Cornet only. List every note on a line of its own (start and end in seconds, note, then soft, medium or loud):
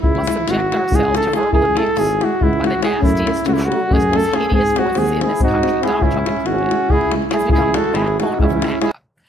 0.03 0.52 E4 medium
0.50 0.97 F#4 medium
0.95 1.16 G#4 loud
1.16 1.33 A4 loud
1.36 1.52 G#4 medium
1.54 1.79 G#4 loud
1.78 2.00 A4 medium
1.99 2.25 G#4 medium
2.24 2.45 F#4 medium
2.43 2.64 E4 medium
2.66 2.83 F#4 medium
2.83 3.01 G#4 medium
3.04 3.44 E4 loud
3.48 3.55 F#4 medium
3.54 3.66 E4 medium
3.65 3.95 F#4 medium
3.93 4.18 G#4 medium
4.16 4.37 A4 loud
4.35 4.53 G#4 medium
4.54 4.80 G#4 loud
4.78 5.00 F#4 medium
4.98 5.21 G#4 medium
5.23 5.40 G#4 medium
5.43 5.86 F#4 medium
5.85 6.05 G#4 medium
6.03 6.48 E4 medium
6.47 6.92 F#4 medium
6.91 7.12 G#4 medium
7.32 7.49 G#4 medium
7.52 7.78 G#4 medium
7.76 7.98 A4 medium
7.97 8.20 G#4 medium
8.21 8.38 F#4 medium
8.40 8.78 E4 medium
8.81 8.91 G#4 medium